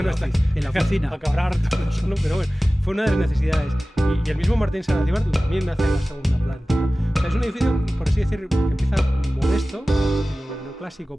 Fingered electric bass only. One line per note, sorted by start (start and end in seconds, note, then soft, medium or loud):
0.00 0.31 A1 medium
0.35 0.76 G1 medium
0.81 1.05 A1 medium
1.26 1.51 C2 medium
1.54 1.70 A1 medium
1.72 2.13 A1 medium
2.17 2.58 F#1 medium
2.62 2.87 G1 medium
3.07 3.32 B1 medium
3.35 3.51 C2 medium
3.53 3.77 B1 loud
3.98 4.39 A1 loud
4.44 4.68 G1 medium
4.89 5.14 B1 medium
5.17 5.33 G1 medium
5.34 5.75 G1 medium
5.80 6.04 G1 medium
6.25 6.50 A1 medium
6.70 6.95 B1 medium
6.99 7.14 A1 loud
7.16 7.41 B1 medium
7.61 8.03 A1 medium
8.07 8.31 G1 loud
8.52 8.77 A1 medium
8.80 8.96 C2 loud
8.97 9.66 C2 medium
9.88 10.30 G1 medium